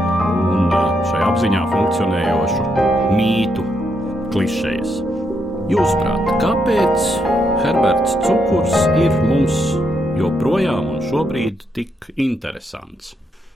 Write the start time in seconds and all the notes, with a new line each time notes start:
Already playing: F2 G#3 D5 G5 A#5 D6
0.19 A#3 D#5 G#5 C6 D#6
0.47 C4
0.71 G4 D5 G5 A#5 D6
0.98 C4
1.21 A#3 C5 F5 G#5 C6
1.48 C4
1.72 G4 A#4 D#5 G5 A#5
1.99 C4
2.24 G#3 G#4 D5 F5 G#5
2.51 C3
2.76 C2 G4 C5 D#5 G5
3.04 G3
3.30 A#3
3.55 C4
3.80 D#4
4.05 C4
4.31 A#3
4.56 C4
4.80 D#4
5.06 C4
5.30 G3
5.54 G2
5.77 A#1 A#4 D#5 G5 A#5
6.04 G#3
6.26 A#3 C5 F5 G#5 C6
6.54 C4
6.77 F4 A#4 D#5 G5 A#5
7.02 C4
7.25 A#3 G#4 C#5 F5 G#5
7.51 C4
7.75 F4 G4 C5 D#5 G5
8.01 C4
8.23 G#3 F4 A#4 C#5 F5
8.50 F2
8.73 D#2 G#4 C5 D#5
9.01 G3
9.25 A#3
9.48 C4
9.72 F4
9.96 C4
10.21 A#3
10.46 C4
10.69 F4
10.93 C4
11.16 G3
11.39 A#2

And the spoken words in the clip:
un eh, šai apziņā funkcionējošu mītu klišejas. Jūsuprāt, kāpēc Herberts Cukurs ir mums joprojām un šobrīd tik interesants?